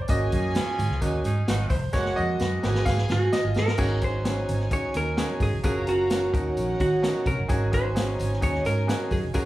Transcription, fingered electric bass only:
0.09 0.26 G#1 loud
0.33 0.58 F#2 medium
0.78 0.87 G#2 loud
0.90 0.98 C#2 medium
1.02 1.19 D#2 loud
1.25 1.42 G#2 loud
1.48 1.65 G#1 loud
1.70 1.88 F1 medium
1.94 2.11 F#1 loud
2.19 2.35 F2 medium
2.41 2.58 F#2 loud
2.64 2.81 G#1 loud
2.87 3.04 G#2 loud
3.10 3.27 G#2 loud
3.33 muted fingered electric bass stroke soft
3.45 3.53 G#1 medium
3.56 3.73 G#2 loud
3.79 4.45 G#1 medium
4.49 4.66 G#1 medium
4.84 muted fingered electric bass stroke soft
4.95 5.21 D#2 medium
5.41 5.49 G#2 medium
5.53 5.61 F1 medium
5.64 6.30 F#1 medium
6.34 6.51 D#2 loud
6.57 6.74 A#1 medium
6.80 7.06 D#3 medium
7.26 7.35 C3 medium
7.39 7.47 F#1 medium
7.50 8.16 G#1 loud
8.20 8.37 G#1 medium
8.43 8.60 D#2 loud
8.66 8.91 G#2 loud
9.11 9.20 F#2 medium
9.24 9.32 F1 medium
9.35 9.45 F#1 loud

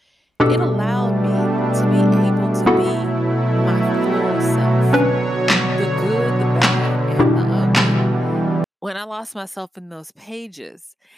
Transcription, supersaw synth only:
0.41 2.65 B2 medium
0.41 2.65 G3 medium
0.41 2.65 A3 medium
0.41 2.65 D4 medium
2.67 4.91 B2 medium
2.67 7.16 F#3 medium
2.67 4.91 A3 medium
2.67 4.91 E4 medium
4.93 8.64 D3 medium
4.93 7.18 C#5 medium
7.20 8.64 E3 medium
7.20 8.64 G3 medium

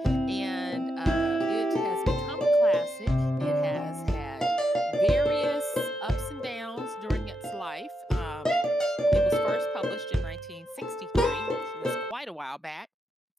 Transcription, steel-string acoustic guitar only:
0.00 1.05 E4 soft
0.00 0.72 E5 loud
0.05 0.65 C3 medium
0.05 0.72 C4 soft
0.72 4.08 C4 soft
1.07 1.67 G3 medium
1.07 1.73 E4 medium
1.40 2.07 G4 medium
1.75 2.75 A4 medium
2.06 2.67 C3 medium
2.06 2.40 C5 medium
2.41 2.73 D5 medium
2.73 4.08 C5 medium
3.06 3.40 C3 medium
3.41 3.74 D3 medium
3.74 4.08 E3 medium
4.08 4.68 F3 medium
4.08 5.25 A4 soft
4.41 4.58 F5 loud
4.58 4.75 D5 medium
4.75 4.92 F5 medium
4.93 5.77 D5 medium
5.08 5.69 F4 medium
5.08 5.42 C5 medium
5.25 6.08 A4 medium
5.43 5.75 C5 medium
5.76 6.42 C5 medium
6.08 6.70 F3 medium
6.08 6.76 A4 soft
6.43 7.10 C5 soft
6.77 8.08 A4 soft
7.10 7.71 F4 medium
7.10 8.67 C5 soft
7.44 8.07 F5 medium
8.10 8.71 F3 medium
8.10 9.29 A4 soft
8.45 8.62 F5 loud
8.64 8.80 D5 medium
8.80 8.96 F5 medium
8.99 9.81 D5 medium
9.12 9.73 F4 medium
9.12 9.47 C5 medium
9.32 10.15 A4 medium
9.48 9.81 C5 medium
9.83 11.16 C5 loud
10.14 10.74 F3 medium
10.82 11.15 A4 soft
11.14 11.75 F4 medium
11.14 11.49 A4 medium
11.14 11.49 C5 loud
11.50 11.83 A4 medium
11.50 11.83 C5 medium
11.85 12.11 A4 medium
11.85 12.11 C5 medium

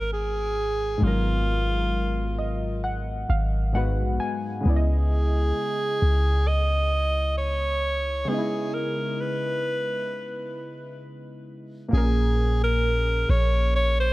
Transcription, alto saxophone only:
0.13 1.05 G#4 loud
1.04 2.85 F4 medium
4.67 6.49 G#4 loud
6.47 7.37 D#5 loud
7.37 8.30 C#5 loud
8.28 8.75 G#4 medium
8.74 9.22 A#4 medium
9.20 11.02 B4 medium
11.94 12.59 G#4 loud
12.64 13.32 A#4 loud
13.30 13.75 C#5 loud
13.75 13.98 C#5 loud
14.00 14.13 C5 loud

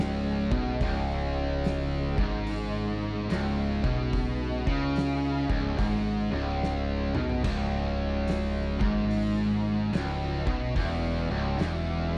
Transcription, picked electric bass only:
0.00 0.48 C#1 medium
0.52 0.79 B1 loud
0.81 2.13 C#1 loud
2.18 3.26 G#1 loud
3.31 3.80 C#1 loud
3.84 4.62 B1 loud
4.67 5.46 C#2 medium
5.50 5.77 C#1 loud
5.79 6.28 G#1 loud
6.32 7.11 C#1 loud
7.14 7.42 B1 loud
7.44 8.77 C#1 loud
8.81 9.89 G#1 loud
9.93 10.43 C#1 loud
10.47 10.74 B1 medium
10.76 11.26 E1 medium
11.29 11.57 C#1 medium
11.59 12.17 E1 loud

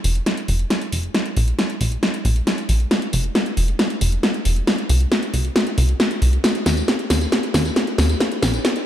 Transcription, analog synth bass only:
0.04 0.21 F1 medium
0.48 0.65 F1 medium
0.92 1.09 F1 medium
1.37 1.53 A#1 loud
1.81 1.97 A#1 medium
2.25 2.41 A#1 medium
2.69 2.86 A#1 medium
3.13 3.30 F1 loud
3.57 3.74 F1 medium
4.01 4.18 F1 loud
4.45 4.62 F1 medium
4.90 5.06 C2 loud
5.34 5.50 C2 medium
5.78 5.94 C2 loud
6.22 6.38 C2 medium
6.66 6.83 D#2 loud
7.10 7.27 D#2 medium
7.54 7.71 D#2 loud
7.98 8.15 D#2 medium
8.42 8.59 A#1 loud

